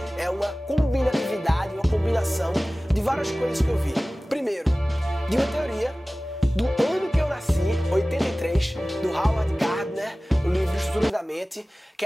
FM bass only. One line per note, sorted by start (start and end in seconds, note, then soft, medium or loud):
0.00 0.74 D2 loud
0.78 1.07 C2 loud
1.84 3.57 E2 loud
3.60 3.90 D2 medium
4.67 6.39 D2 loud
6.43 6.72 C2 medium
7.49 9.21 E2 loud
9.25 9.54 D2 medium
10.31 11.10 D2 loud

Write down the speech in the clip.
é uma combinatividade, uma combinação de várias coisas que eu vi. Primeiro, de uma teoria do ano que eu nasci, 83, do Howard Gardner, o livro Estruturas da Mente, que